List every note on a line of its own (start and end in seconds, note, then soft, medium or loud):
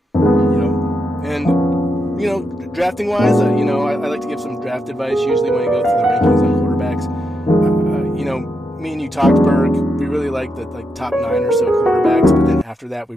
0.15 3.19 F2 soft
0.15 3.20 D#3 soft
0.22 3.19 G#3 soft
0.22 1.45 B3 medium
1.45 3.21 F3 soft
1.45 3.20 B3 soft
1.45 3.22 C#4 soft
3.19 6.21 A#2 soft
3.19 6.22 G#3 soft
3.19 6.23 B3 soft
3.23 6.23 D4 soft
3.23 6.24 F#4 medium
5.10 5.33 G#4 soft
5.29 5.55 A#4 soft
5.48 5.82 B4 soft
5.67 5.98 D5 medium
5.84 6.08 F5 medium
6.04 6.30 F#5 medium
6.21 9.22 F2 soft
6.21 7.45 D#3 soft
6.21 7.48 G#3 soft
6.25 9.25 B3 medium
7.46 9.22 D#3 soft
7.46 9.23 F3 soft
7.46 9.23 G#3 soft
9.22 12.23 E2 soft
9.22 12.23 E3 soft
9.22 12.22 F#3 soft
9.22 12.24 G#3 soft
9.22 12.23 C#4 soft
9.27 12.25 D4 soft
11.12 11.35 C#5 soft
11.30 11.56 B4 soft
11.49 11.83 A#4 soft
11.67 11.99 G#4 soft
11.86 12.09 F#4 medium
12.05 12.31 E4 medium
12.23 12.61 D#2 soft
12.23 12.61 D#3 soft
12.23 12.61 F#3 soft
12.23 12.61 C#4 medium